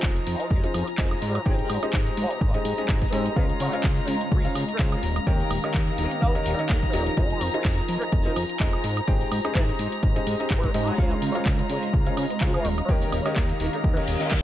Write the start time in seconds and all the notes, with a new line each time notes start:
Already playing: F3 D#4 F4 G#4 C5 D#5 A#5
0.03 F1, kick, clap, shaker
0.16 closed hi-hat, shaker
0.22 C5
0.27 F2, open hi-hat, shaker
0.31 G#5
0.40 closed hi-hat, shaker
0.51 F1, kick, shaker
0.64 F3 D#4 F4 G#4 C5 D#5, closed hi-hat, shaker
0.74 F2, open hi-hat, high woodblock, shaker
0.87 closed hi-hat, shaker
0.98 F1 G#3 D#4 F4 G#4 C5 D#5, kick, clap, shaker
1.11 closed hi-hat, high woodblock, shaker
1.22 G#2 G#3, open hi-hat, shaker
1.32 D#5, closed hi-hat, high woodblock, shaker
1.46 G#1 G#3 D#4 G4 G#4 C5 G5, kick, shaker
1.58 A#5, closed hi-hat, shaker
1.70 G#2, open hi-hat, high woodblock, shaker
1.83 G#3 D#4 G4 G#4 C5 D#5, closed hi-hat, high woodblock, shaker
1.93 G#1, kick, clap, shaker
2.07 closed hi-hat, shaker
2.17 G#2 C6, open hi-hat, shaker
2.31 closed hi-hat, shaker
2.41 G#1, kick, shaker
2.54 G#3 D#4 G4 G#4 C5 D#5, closed hi-hat, shaker
2.65 G#2, open hi-hat, shaker
2.78 G#3 D#4 G4 G#4 C5 D#5, closed hi-hat, shaker
2.89 G#1, kick, clap, shaker
3.02 kick, closed hi-hat, shaker
3.12 G#2 D#4 G4 G#4 C5 D#5, open hi-hat, shaker
3.26 closed hi-hat, shaker
3.36 C#2 C#3 C#4 F4 G#4 C5 C#5 F5, kick, shaker
3.49 closed hi-hat, shaker
3.60 C#3, open hi-hat, shaker
3.73 C#3 F4 G#4 C5 C#5 F5, closed hi-hat, shaker
3.84 C#2, kick, clap, shaker
3.97 closed hi-hat, shaker
4.08 C#3 F5, open hi-hat, shaker
4.21 closed hi-hat, shaker
4.31 C#2, kick, shaker
4.45 C#3 F4 G#4 C5 C#5 F5, closed hi-hat, shaker
4.55 C#3, open hi-hat, high woodblock, shaker
4.68 closed hi-hat, shaker
4.79 C#2 F4 G#4 C5 C#5 F5, kick, clap, shaker
4.92 closed hi-hat, high woodblock, shaker
5.03 D#1 D#4, open hi-hat, shaker
5.16 closed hi-hat, high woodblock, shaker
5.26 D#2 D#3 D#4 G4 A#4 C#5 G5, kick, shaker
5.40 closed hi-hat, shaker
5.50 D#1 A#4, open hi-hat, high woodblock, shaker
5.64 D#3 D#4 G4 A#4 C#5 D#5, closed hi-hat, high woodblock, shaker
5.74 D#2, kick, clap, shaker
5.88 closed hi-hat, shaker
5.98 D#1, open hi-hat, shaker
6.11 closed hi-hat, shaker
6.22 D#2, kick, shaker
6.35 D#3 D#4 G4 A#4 C#5 D#5, closed hi-hat, shaker
6.46 D#1, open hi-hat, shaker
6.59 D#3 D#4 G4 A#4 C#5 D#5, closed hi-hat, shaker
6.69 D#2, kick, clap, shaker
6.83 kick, closed hi-hat, shaker
6.93 D#1 F3 D#4 G4 A#4 C#5 D#5, open hi-hat, shaker
7.06 closed hi-hat, shaker
7.17 F1 F3 D#4 F4 G#4 C5 D#5, kick, shaker
7.30 closed hi-hat, shaker
7.41 F2, open hi-hat, shaker
7.46 C5
7.54 F3 D#4 F4 G#4 C5 D#5, closed hi-hat, shaker
7.65 F1 G#5, kick, clap, shaker
7.78 closed hi-hat, shaker
7.89 F2, open hi-hat, shaker
8.02 closed hi-hat, shaker
8.12 F1, kick, shaker
8.26 F3 D#4 F4 G#4 C5 D#5, closed hi-hat, shaker
8.36 F2, open hi-hat, high woodblock, shaker
8.49 closed hi-hat, shaker
8.60 F1 G#3 D#4 F4 G#4 C5 D#5, kick, clap, shaker
8.73 closed hi-hat, high woodblock, shaker
8.84 G#2 G#3, open hi-hat, shaker
8.97 closed hi-hat, high woodblock, shaker
9.07 G#1 G#3 D#4 G4 G#4 C5 G5, kick, shaker
9.21 closed hi-hat, shaker
9.31 G#2, open hi-hat, high woodblock, shaker
9.40 D#5 A#5
9.44 G#3 D#4 G4 G#4 C5 D#5, closed hi-hat, high woodblock, shaker
9.55 G#1, kick, clap, shaker
9.69 C6, closed hi-hat, shaker
9.79 G#2, open hi-hat, shaker
9.92 closed hi-hat, shaker
10.03 G#1, kick, shaker
10.16 G#3 D#4 G4 G#4 C5 D#5, closed hi-hat, shaker
10.27 G#2, open hi-hat, shaker
10.40 G#3 D#4 G4 G#4 C5 D#5, closed hi-hat, shaker
10.50 G#1, kick, clap, shaker
10.64 kick, closed hi-hat, shaker
10.74 G#2 D#4 G4 G#4 C5 D#5, open hi-hat, shaker
10.88 closed hi-hat, shaker
10.98 C#2 C#3 C#4 F4 G#4 C5 C#5 F5, kick, shaker
11.11 closed hi-hat, shaker
11.22 C#3, open hi-hat, shaker
11.35 C#3 F4 G#4 C5 C#5 F5, closed hi-hat, shaker
11.45 C#2, kick, clap, shaker
11.59 closed hi-hat, shaker
11.70 C#3 F5, open hi-hat, shaker
11.83 closed hi-hat, shaker
11.93 C#2, kick, shaker
12.06 C#3 F4 G#4 C5 C#5 F5, closed hi-hat, shaker
12.17 C#3, open hi-hat, high woodblock, shaker
12.30 closed hi-hat, shaker
12.41 C#2 F4 G#4 C5 C#5 F5, kick, clap, shaker
12.54 closed hi-hat, high woodblock, shaker
12.65 D#1 D#4, open hi-hat, shaker
12.78 closed hi-hat, high woodblock, shaker
12.89 D#2 D#3 D#4 G4 A#4 C#5 G5, kick, shaker
13.02 open hi-hat, shaker
13.12 D#1, open hi-hat, high woodblock, shaker
13.17 A#4
13.26 D#3 D#4 G4 A#4 C#5 D#5, closed hi-hat, high woodblock, shaker
13.36 D#2, kick, clap, shaker
13.49 closed hi-hat, shaker
13.60 D#1, open hi-hat, shaker
13.73 closed hi-hat, shaker
13.84 D#2, kick, reverse cymbal, shaker
13.97 D#3 D#4 G4 A#4 C#5 D#5, closed hi-hat, shaker
14.08 D#1, open hi-hat, shaker
14.21 D#3 D#4 G4 A#4 C#5 D#5, closed hi-hat, shaker
14.31 D#2, kick, clap, shaker